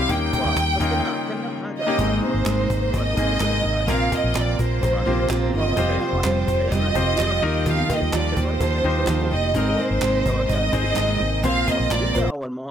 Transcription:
Already playing: G3 C4
0.00 E4 G4
0.09 D#2 C#3 D#3 A#3 C#4 D#4 G4 G5, cajon bass
0.33 cajon bass
0.45 D#2
0.56 D#2, cajon slap
0.80 D#2 A#3 C#4 D#4 F4, cajon bass
1.78 D#5
1.86 A#3 C#4 D#4 G4
1.98 G#1 G#2 C3 G#3 A#3 C4 D#4 G#4 A#4, cajon bass
2.21 C4 D#4 A#4 C5, cajon slap
2.34 G#1
2.45 G#1 G#3 C4 D#4 A#4, cajon slap, clap
2.69 G#1 C4 D#4 A#4, cajon bass
2.93 G#1 G#3 C4 D#4 A#4 D#5, cajon bass
3.17 G#1 A#3 C4 D#4 G#4 A#4, cajon bass
3.40 G#1 G#3 C4 D#4 A#4, cajon slap, clap
3.63 G#1 C4 D#4 A#4
3.87 A#1 A#2 F3 A#3 C4 F4 A#4 F5, cajon bass
4.10 C4 F4 A#4 D#5, cajon bass
4.24 A#1
4.34 A#1 A#3 C4 F4 A#4 D5, cajon slap, clap
4.58 A#1 C4 F4 A#4 C5, cajon bass
4.71 cajon slap
4.82 A#1 A#3 C4 F4 A#4, cajon bass
5.05 A#1 A#3 C4 F4 G4 A#4, cajon slap
5.29 A#1 A#3 C4 F4 A#4, cajon slap, clap
5.53 G1 C4 F4 A#4 D#5
5.76 F1 F3 G3 C4 F4 G4 C5, cajon bass
6.00 C4 F4 G4 C5, cajon slap
6.13 F1
6.24 F1 F3 G3 C4 F4 G4, cajon slap, clap
6.47 F1 C4 F4 G4, cajon bass
6.60 cajon slap
6.71 F1 G3 C4 F4 G4 D#5, cajon bass
6.94 F1 C4 F4 G4 C5, cajon bass
7.18 F1 F3 G3 C4 F4 G4, cajon slap, clap
7.42 D#2 D#3 A#3 D#4 F4 G4 A#4
7.66 D#3 F3 A#3 F4 G4 F5, cajon bass
7.89 A#3 F4 G4 D#5, cajon bass
8.02 D#2
8.13 D#2 D#3 F3 A#3 F4 G4 D5, cajon slap, clap
8.36 D#2 A#3 F4 G4 C5, cajon bass
8.60 D#2 F3 A#3 F4 G4, cajon bass
8.84 D#2 A#3 D#4 F4 G4 C5, cajon slap
9.07 D#2 D#3 F3 A#3 F4 G4, cajon slap, clap
9.31 F1 A#3 F4 G4 D#5, cajon slap
9.54 G#1 G#2 C3 G#3 C4 D#4 G#4 A#4, cajon bass
9.77 C4 D#4 A#4 C5, cajon slap
9.91 G#1
10.01 G#1 G#3 C4 D#4 A#4, cajon slap, clap
10.25 G#1 C4 D#4 A#4, cajon bass
10.48 G#1 G#3 C4 D#4 A#4 D#5, cajon bass
10.72 G#1 C4 D#4 G#4 A#4 C5, cajon bass
10.96 G#1 G#3 C4 D#4 A#4, cajon slap, clap
11.19 G#1 C4 D#4 A#4
11.43 A#1 A#2 C3 F3 A#3 C4 F4 A#4 C5 F5, cajon bass
11.66 C4 F4 A#4 D#5, cajon bass
11.80 A#1
11.90 A#1 A#3 C4 F4 A#4 D5, cajon slap, clap
12.14 A#1 C4 F4 A#4 C5, cajon bass
12.27 cajon slap

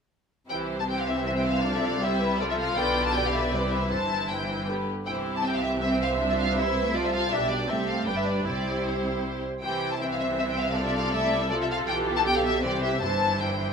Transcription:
0.49 C2 C3 E3 E4 G4 C5 G5
0.80 A5
0.87 E3 C4 G4 G5
0.99 F5
1.07 E5
1.26 C5 E5
1.37 G5
1.46 F5
1.64 F3 D4 A4 D5
1.75 E5
1.84 F5
2.02 G3 E4 G4 C5 E5
2.21 B4
2.39 F3 F4 A4 D5
2.50 E5
2.58 F5
2.77 B1 B2 D3 B4 D5 G5
3.05 A5
3.14 G4 B4 D5 G5
3.25 F5
3.32 E5
3.52 C2 C3 E3 G4 C5 D5
3.72 E5
3.90 G1 G2 E3 E4 C5 A5
4.29 G5
4.68 D3 B3 G4 B4
5.06 C2 C3 E3 E4 G4 C5 G5
5.36 A5
5.44 E3 C4 E5 G5
5.55 F5
5.63 E5
5.81 C4 C5 E5
5.92 G5
6.02 F5
6.19 F3 D4
6.30 E5
6.39 F5
6.57 G3 E4 B4 C5 E5
6.76 A3
6.93 F3 F4 A4 D5
7.05 E5
7.13 F5
7.31 B1 B2 G3 D4 G4 D5 E5
7.50 D5
7.68 C2 C3 A3 C4 G4 A4 E5
7.88 F5
8.06 G1 G2 G3 D4 B4 G5
8.16 E5
8.26 D5
8.45 C2 C3 G3 E4 G4 C5 D5
8.84 C5
9.61 C2 C3 E3 E4 G4 C5 G5
9.92 A5
10.00 E3 C4 C5 E5 G5
10.12 F5
10.20 E5
10.38 E5
10.49 G5
10.58 F5
10.74 F3 D4 A4 D5
10.86 E5
10.95 F5
11.12 A3 E4 E5
11.32 G3
11.49 F3 F4 A4 D5
11.62 E5
11.71 F5
11.87 B1 B2 E3 G4 G5
12.17 A5
12.25 D3 G4 G5
12.36 F5
12.45 E5
12.62 C2 C3 E3 G4 C5 D5
12.83 E5
13.00 G1 G2 E3 E4 C5 A5
13.40 G5

